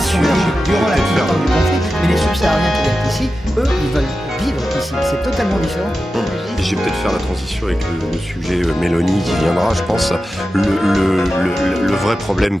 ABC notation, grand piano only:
X:1
M:4/4
L:1/8
Q:"Swing" 1/4=193
K:Ab
V:1 name="Grand piano"
z6 [G,CFB]2 | [CFBd] z4 [B,EAc] z2 | z8 | [K:Db] z8 |
z3 [F,B,EA] z3 [B,EAc] | z3 [B,EAc]3 z2 | z [B,EAd] z [B,EAc] z4 | z3 [F,B,EA] z3 [F,B,EA] |
z8 | z3 [=B,_F=FA] z3 [_B,EAB] |]